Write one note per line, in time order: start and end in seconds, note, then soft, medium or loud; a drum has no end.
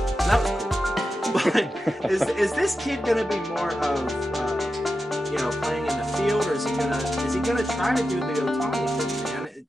0.00 0.12 F1 loud
0.00 0.44 G3 medium
0.00 0.95 C4 medium
0.00 0.70 F4 medium
0.00 1.45 G4 medium
0.00 0.19 A4 medium
0.00 1.48 A4 medium
0.00 1.45 C5 medium
0.00 1.47 G5 medium
0.00 1.45 A5 medium
0.00 1.47 A5 medium
0.07 shaker soft
0.19 0.36 A1 medium
0.19 0.32 G4 medium
0.19 0.31 F5 medium
0.19 shaker medium
0.23 shaker medium
0.27 shaker soft
0.30 1.54 A4 medium
0.30 0.44 F5 medium
0.30 kick medium
0.30 shaker soft
0.33 shaker soft
0.37 shaker soft
0.40 shaker soft
0.43 1.48 G3 medium
0.43 0.58 F5 medium
0.43 shaker soft
0.46 shaker soft
0.59 shaker soft
0.71 1.74 F4 medium
0.71 0.84 C6 medium
0.71 kick medium
0.71 shaker medium
0.84 0.91 F6 medium
0.84 shaker soft
0.97 1.21 C4 medium
0.97 cross-stick medium
0.97 shaker soft
1.11 shaker soft
1.23 1.54 C4 medium
1.23 1.35 A5 medium
1.23 shaker medium
1.37 shaker soft
1.43 shaker soft
1.48 5.58 D2 medium
1.48 2.51 D3 medium
1.48 9.45 D3 medium
1.48 5.59 F4 medium
1.48 3.54 A4 medium
1.48 9.45 A4 medium
1.48 9.45 A5 medium
1.48 shaker soft
1.56 shaker soft
1.74 2.78 F4 medium
1.74 shaker medium
1.88 shaker soft
2.00 2.26 D4 medium
2.00 shaker soft
2.14 shaker soft
2.26 2.78 D4 medium
2.26 shaker medium
2.40 shaker soft
2.52 3.55 D3 medium
2.52 shaker soft
2.66 shaker soft
2.78 3.81 F4 soft
2.78 shaker medium
2.92 shaker soft
3.04 3.30 D4 medium
3.04 shaker soft
3.18 shaker soft
3.30 4.07 D4 medium
3.30 shaker medium
3.44 shaker soft
3.56 4.58 D3 medium
3.56 5.61 G4 medium
3.56 shaker soft
3.70 shaker soft
3.82 4.85 F4 medium
3.82 shaker medium
3.96 shaker soft
4.07 4.33 D4 medium
4.07 shaker soft
4.21 shaker soft
4.33 5.11 D4 medium
4.33 shaker medium
4.47 shaker soft
4.59 5.62 D3 medium
4.59 shaker soft
4.73 shaker soft
4.85 5.87 F4 medium
4.85 shaker medium
4.99 shaker soft
5.11 5.36 D4 medium
5.11 shaker soft
5.25 shaker soft
5.36 6.13 D4 medium
5.36 shaker medium
5.51 shaker soft
5.62 9.45 D2 medium
5.62 6.64 A#3 medium
5.62 9.45 C4 medium
5.62 7.67 A4 medium
5.62 shaker soft
5.88 6.92 F4 medium
5.88 6.00 F5 medium
5.88 shaker medium
6.02 6.13 F5 medium
6.02 shaker soft
6.07 shaker soft
6.12 6.39 D4 medium
6.12 6.27 F5 medium
6.12 shaker soft
6.16 shaker soft
6.29 shaker soft
6.40 7.17 D4 medium
6.40 shaker medium
6.54 shaker soft
6.61 shaker soft
6.66 7.68 A#3 medium
6.66 shaker soft
6.73 shaker soft
6.79 6.91 F5 medium
6.79 shaker soft
6.92 7.95 F4 medium
6.92 7.04 F5 medium
6.92 shaker soft
6.99 shaker soft
7.05 7.17 F5 medium
7.05 shaker medium
7.12 shaker medium
7.18 7.43 D4 medium
7.18 shaker soft
7.32 shaker soft
7.43 8.21 D4 medium
7.43 shaker medium
7.57 shaker soft
7.64 shaker soft
7.69 8.72 A#3 medium
7.69 9.45 G4 medium
7.69 7.82 F5 medium
7.69 shaker soft
7.77 shaker soft
7.83 7.94 F5 medium
7.83 shaker soft
7.95 8.99 F4 medium
7.95 8.08 F5 medium
7.95 shaker medium
8.09 shaker soft
8.21 8.47 D4 medium
8.35 shaker soft
8.47 9.25 D4 medium
8.60 8.71 F5 medium
8.60 shaker soft
8.73 9.45 A#3 medium
8.73 8.85 F5 medium
8.73 shaker soft
8.86 8.98 F5 medium
8.86 shaker soft
8.90 shaker soft
8.94 shaker soft
8.97 9.45 F4 medium
8.97 shaker soft
9.00 shaker medium
9.09 shaker medium
9.13 shaker soft
9.17 shaker soft
9.25 9.45 D4 medium
9.25 shaker soft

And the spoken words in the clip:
So that was cool. But is is this kid gonna be more of uh, you know playing in the field, or is he gonna is he gonna try to do the Ohtani thing, man?